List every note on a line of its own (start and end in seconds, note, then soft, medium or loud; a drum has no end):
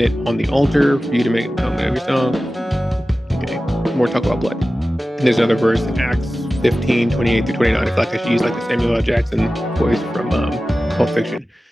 0.00 0.39 E3 medium
0.00 0.39 A3 medium
0.00 0.40 C#4 medium
0.00 0.40 D4 medium
0.00 0.40 F#4 medium
0.06 kick loud
0.06 closed hi-hat medium
0.26 closed hi-hat medium
0.43 0.97 E3 medium
0.43 0.97 A3 medium
0.43 0.98 C#4 medium
0.43 0.98 D4 medium
0.43 0.98 F#4 medium
0.43 kick medium
0.43 closed hi-hat medium
0.64 0.78 A1 medium
0.64 snare soft
0.64 closed hi-hat medium
0.81 snare loud
0.81 closed hi-hat medium
1.02 1.55 E3 medium
1.02 1.56 A3 medium
1.02 1.56 C#4 medium
1.02 1.56 D4 medium
1.02 1.56 F#4 loud
1.02 closed hi-hat medium
1.20 closed hi-hat loud
1.40 closed hi-hat medium
1.57 1.78 A1 loud
1.57 1.92 F#3 loud
1.57 kick loud
1.57 closed hi-hat medium
1.78 1.91 C#2 medium
1.78 closed hi-hat medium
1.96 2.30 F#3 medium
1.96 closed hi-hat medium
2.16 2.47 E3 medium
2.16 2.47 G3 medium
2.16 2.47 A3 medium
2.16 2.47 B3 medium
2.16 2.48 C#4 loud
2.16 closed hi-hat medium
2.33 snare loud
2.33 closed hi-hat medium
2.54 2.99 F#3 medium
2.54 closed hi-hat medium
2.71 2.87 G1 medium
2.71 closed hi-hat loud
2.91 kick medium
2.91 closed hi-hat medium
3.09 muted slap bass stroke soft
3.09 kick loud
3.09 closed hi-hat medium
3.30 3.43 E1 medium
3.30 3.45 E3 medium
3.30 3.45 G3 medium
3.30 3.45 A3 medium
3.30 3.45 B3 medium
3.30 3.45 C#4 loud
3.30 closed hi-hat medium
3.46 4.58 E3 medium
3.46 4.59 G3 medium
3.46 4.59 A3 medium
3.46 4.60 B3 medium
3.46 4.60 C#4 loud
3.46 closed hi-hat loud
3.68 3.81 A1 medium
3.68 closed hi-hat medium
3.85 snare loud
3.85 closed hi-hat medium
4.05 4.17 E3 medium
4.05 closed hi-hat medium
4.23 4.39 A1 medium
4.23 4.36 E3 medium
4.23 closed hi-hat medium
4.44 closed hi-hat medium
4.61 4.81 B1 loud
4.61 kick loud
4.61 closed hi-hat medium
4.81 4.95 E2 medium
4.81 closed hi-hat medium
4.99 6.06 D3 loud
4.99 closed hi-hat medium
5.18 6.46 D3 medium
5.18 6.47 F#3 medium
5.18 6.47 A3 medium
5.18 6.47 B3 medium
5.18 6.48 C#4 medium
5.18 closed hi-hat medium
5.37 snare loud
5.37 closed hi-hat medium
5.58 closed hi-hat soft
5.75 5.91 A1 loud
5.75 closed hi-hat loud
5.95 kick medium
5.95 closed hi-hat medium
6.13 kick loud
6.13 closed hi-hat medium
6.34 closed hi-hat soft
6.50 7.04 D3 medium
6.50 7.05 F#3 medium
6.50 7.05 A3 medium
6.50 7.05 B3 medium
6.50 7.05 C#4 medium
6.50 kick medium
6.50 closed hi-hat medium
6.71 6.85 F#1 medium
6.71 snare soft
6.71 closed hi-hat medium
6.89 snare loud
6.89 closed hi-hat medium
7.09 7.23 F#1 medium
7.09 7.63 D3 medium
7.09 7.63 F#3 medium
7.09 7.63 A3 medium
7.09 7.63 B3 medium
7.09 7.63 C#4 loud
7.09 closed hi-hat medium
7.27 7.43 B1 medium
7.27 closed hi-hat loud
7.48 closed hi-hat medium
7.65 7.86 D2 loud
7.65 8.00 F#3 medium
7.65 kick loud
7.65 closed hi-hat medium
7.86 7.99 F#2 medium
7.86 closed hi-hat medium
8.03 8.38 F#3 medium
8.03 closed hi-hat medium
8.23 8.54 E3 medium
8.23 8.55 A3 medium
8.23 8.55 C#4 medium
8.23 8.55 D4 medium
8.23 8.55 F#4 loud
8.23 closed hi-hat medium
8.40 8.87 B3 medium
8.40 snare loud
8.40 closed hi-hat medium
8.61 closed hi-hat medium
8.79 8.95 A1 medium
8.79 closed hi-hat medium
9.00 kick medium
9.00 closed hi-hat medium
9.17 muted slap bass stroke soft
9.17 kick loud
9.17 closed hi-hat medium
9.37 9.51 A1 medium
9.37 9.52 E3 medium
9.37 9.52 A3 medium
9.37 9.53 C#4 medium
9.37 9.53 D4 medium
9.37 9.53 F#4 loud
9.37 closed hi-hat medium
9.54 11.22 E3 medium
9.54 11.22 A3 medium
9.54 11.23 D4 medium
9.54 11.24 F#4 loud
9.54 11.23 C#5 medium
9.54 closed hi-hat loud
9.76 9.89 D2 medium
9.76 closed hi-hat medium
9.93 snare loud
9.93 closed hi-hat medium
10.14 closed hi-hat medium
10.31 10.47 D2 medium
10.31 closed hi-hat loud
10.52 closed hi-hat medium
10.68 10.90 D2 loud
10.68 11.27 D4 medium
10.68 kick loud
10.68 closed hi-hat medium
10.90 11.03 F#2 medium
10.90 closed hi-hat medium
11.07 closed hi-hat medium
11.26 11.38 E3 medium
11.26 11.38 A3 medium
11.26 11.38 C#4 medium
11.26 11.38 D4 medium
11.26 11.38 F#4 medium
11.26 closed hi-hat medium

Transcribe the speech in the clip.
it on the altar for you to make atonement of yourself. Okay, more talk about blood. Then there's another verse, Acts 15, 28 through 29. I feel like I should use like the Samuel L. Jackson voice from um, Pulp Fiction.